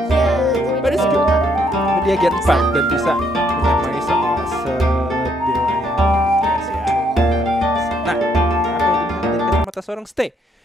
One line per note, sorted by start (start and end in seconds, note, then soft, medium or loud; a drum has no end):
0.00 0.15 A#2 medium
0.00 0.15 F3 medium
0.00 1.49 A#3 medium
0.00 0.60 D4 medium
0.00 0.94 A#4 medium
0.00 0.48 D5 medium
0.00 0.90 G5 medium
0.09 0.54 C3 medium
0.09 1.52 G4 medium
0.09 0.27 D#5 loud
0.09 djembe slap soft
0.09 djembe bass medium
0.25 1.77 F4 medium
0.25 0.39 D5 medium
0.25 djembe tone medium
0.38 0.55 C5 medium
0.54 2.50 C3 medium
0.54 0.68 A#4 medium
0.54 djembe slap medium
0.67 1.20 D#4 medium
0.67 0.82 C5 medium
0.67 djembe slap soft
0.82 0.98 D5 medium
0.82 djembe slap soft
0.82 djembe tone medium
0.96 1.72 G3 medium
0.96 1.14 D#5 medium
1.12 1.79 D4 medium
1.12 1.26 D5 medium
1.12 djembe slap medium
1.24 1.73 D#4 medium
1.24 1.43 D#5 medium
1.24 djembe bass medium
1.41 1.87 A4 medium
1.41 1.57 F5 medium
1.41 djembe tone medium
1.55 2.16 C4 medium
1.55 1.69 G5 medium
1.67 1.87 A5 medium
1.67 1.72 A#5 medium
1.72 2.50 G3 medium
1.72 3.41 D#4 medium
1.72 djembe slap medium
1.85 2.32 A4 medium
1.85 2.01 G5 loud
2.02 2.15 A5 medium
2.02 djembe tone medium
2.16 3.96 C4 medium
2.16 2.30 A#5 medium
2.31 2.97 A4 medium
2.31 2.38 C6 medium
2.31 djembe slap medium
2.45 2.90 A#2 medium
2.45 2.61 D6 loud
2.45 djembe slap soft
2.45 djembe bass medium
2.59 3.54 G5 medium
2.59 2.72 D#6 loud
2.59 djembe slap soft
2.59 djembe tone medium
2.73 3.05 F5 medium
2.73 3.01 F6 loud
2.90 4.85 A#2 medium
2.90 3.21 D#5 medium
2.90 djembe slap medium
3.03 4.05 F5 medium
3.03 3.21 C6 loud
3.19 3.70 D#5 medium
3.19 3.49 D6 loud
3.19 djembe tone medium
3.35 4.07 F3 medium
3.35 4.46 D5 medium
3.49 4.69 C5 medium
3.49 djembe slap medium
3.62 4.73 D4 medium
3.62 4.28 A#4 medium
3.62 3.80 A#5 medium
3.62 djembe slap soft
3.62 djembe bass medium
3.77 4.22 A4 medium
3.77 4.09 A5 medium
3.77 djembe slap soft
3.77 djembe tone medium
3.93 4.37 G4 medium
4.07 4.85 F3 medium
4.07 4.51 F4 medium
4.07 4.24 A#5 medium
4.07 djembe slap medium
4.22 4.57 A4 medium
4.22 4.36 C6 loud
4.36 4.80 G4 medium
4.36 4.64 D6 medium
4.36 djembe tone medium
4.51 5.16 A#3 medium
4.51 6.03 F4 medium
4.66 5.25 D#4 medium
4.66 djembe slap medium
4.80 5.67 C3 medium
4.80 6.22 G4 medium
4.80 djembe slap medium
4.80 djembe bass medium
5.10 6.42 A4 medium
5.25 5.89 D#4 medium
5.25 djembe tone medium
5.39 5.81 A#5 medium
5.55 6.13 C4 medium
5.55 djembe slap medium
5.68 6.86 C3 medium
5.68 djembe slap soft
5.83 6.49 D4 medium
5.83 5.96 A5 medium
5.83 djembe slap soft
5.96 7.21 G3 medium
5.96 6.43 G5 loud
5.96 djembe tone medium
5.96 djembe bass medium
6.14 7.94 C4 medium
6.28 djembe slap soft
6.42 6.58 D#4 medium
6.42 7.22 A4 medium
6.42 6.57 A#5 medium
6.42 djembe slap medium
6.56 7.67 D#4 medium
6.56 6.86 A5 loud
6.74 djembe tone medium
6.85 7.21 C3 medium
6.85 7.14 G5 medium
7.14 8.04 A#2 medium
7.14 7.43 F5 loud
7.14 8.04 A5 medium
7.14 djembe slap medium
7.14 djembe bass medium
7.31 8.24 G5 medium
7.45 8.45 F5 medium
7.45 7.73 G5 medium
7.61 8.79 D4 medium
7.61 8.68 D#5 medium
7.61 djembe tone medium
7.74 8.86 D5 medium
7.74 8.05 F5 medium
7.91 9.10 C5 medium
7.91 djembe slap medium
8.04 9.22 A#2 medium
8.04 8.56 A#4 medium
8.04 8.36 D5 medium
8.04 djembe slap soft
8.21 8.50 A4 medium
8.35 9.57 F3 medium
8.35 8.93 G4 medium
8.35 8.93 F5 medium
8.35 djembe tone medium
8.35 djembe bass medium
8.50 8.79 A4 medium
8.64 9.64 A#4 medium
8.64 djembe slap soft
8.79 9.29 D4 medium
8.79 9.29 A4 medium
8.79 djembe slap medium
8.94 9.52 G4 medium
9.09 9.64 F4 medium
9.09 djembe tone medium
9.23 9.57 A#2 medium
9.23 9.64 D#4 medium
9.39 9.64 D4 medium
9.52 9.64 C3 medium
9.52 9.64 G4 medium
9.52 djembe slap medium
9.52 djembe bass medium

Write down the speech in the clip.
Iya, tapi But ini it's Gen good. 4 Dia akhirnya Gen bisa. 4 dan bisa menyamai Betul. soal sedewanya BTS ya. Betul. Luar biasa. Nah, ternyata kalau dilihat dari kacamata seorang Stay,